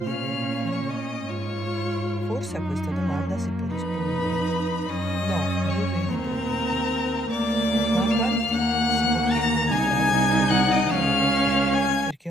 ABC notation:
X:1
M:6/8
L:1/16
Q:3/8=50
K:Bbm
V:1 name="Violin"
f'3 d' e'2 d'6 | z6 =b6 | e'4 d'2 b6 | =d'4 f'2 g'4 b'2 |
a'4 g' e' f'4 a'2 |]
V:2 name="Violin"
f3 d e2 d6 | z6 =B6 | e4 d2 B6 | =d4 f2 g4 b2 |
a4 g e f4 a2 |]
V:3 name="Viola"
D6 F6 | E2 D2 B,2 ^D6 | D6 C6 | B,6 B,6 |
E6 D6 |]
V:4 name="Cello" clef=bass
B,,6 A,,6 | G,,6 F,,6 | G,,6 E,,6 | =D,,6 E,,6 |
C,,6 D,,6 |]